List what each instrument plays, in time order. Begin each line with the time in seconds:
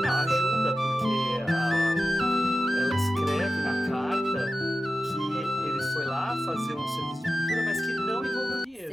Already playing: steel-string acoustic guitar E4
0.04 steel-string acoustic guitar C3, tin whistle A6
0.09 tin whistle F#6
0.27 steel-string acoustic guitar C5, tin whistle E6
0.53 steel-string acoustic guitar A3
0.76 tin whistle D6
1.00 steel-string acoustic guitar A3, tin whistle D6
1.05 tin whistle C6
1.47 steel-string acoustic guitar E3, tin whistle G6 A6
1.71 steel-string acoustic guitar B4, tin whistle A6
1.96 steel-string acoustic guitar G3, tin whistle G6 A6
2.20 steel-string acoustic guitar B3, tin whistle E6
2.44 steel-string acoustic guitar G3
2.68 tin whistle G6
2.91 steel-string acoustic guitar G2, tin whistle B5
3.16 steel-string acoustic guitar G4, tin whistle D6
3.27 steel-string acoustic guitar A4
3.39 steel-string acoustic guitar G3, tin whistle A6
3.43 tin whistle G6
3.64 steel-string acoustic guitar B3
3.87 steel-string acoustic guitar G3
4.12 tin whistle E6
4.24 tin whistle E6
4.36 steel-string acoustic guitar C3, tin whistle G6
4.47 tin whistle A6
4.52 tin whistle F#6
4.61 steel-string acoustic guitar E4
4.82 steel-string acoustic guitar G4, tin whistle E6 F#6
5.09 steel-string acoustic guitar G3
5.19 tin whistle C6
5.30 steel-string acoustic guitar C5, tin whistle E6
5.43 tin whistle E6
5.58 steel-string acoustic guitar E4
5.79 steel-string acoustic guitar C3, tin whistle F#6
6.04 steel-string acoustic guitar B3, tin whistle F#6
6.08 tin whistle E6
6.28 steel-string acoustic guitar E4, tin whistle E6
6.52 steel-string acoustic guitar A3, tin whistle E6
6.56 tin whistle D6
6.77 steel-string acoustic guitar C3, tin whistle C6
7.01 steel-string acoustic guitar D3
7.24 steel-string acoustic guitar E3, tin whistle G6 A6
7.49 steel-string acoustic guitar B3, tin whistle B6
7.54 tin whistle A6
7.74 steel-string acoustic guitar G4, tin whistle A6
7.79 tin whistle G6
7.98 steel-string acoustic guitar G3, tin whistle E6
8.23 steel-string acoustic guitar B4, tin whistle G6
8.34 tin whistle F#6
8.49 steel-string acoustic guitar B3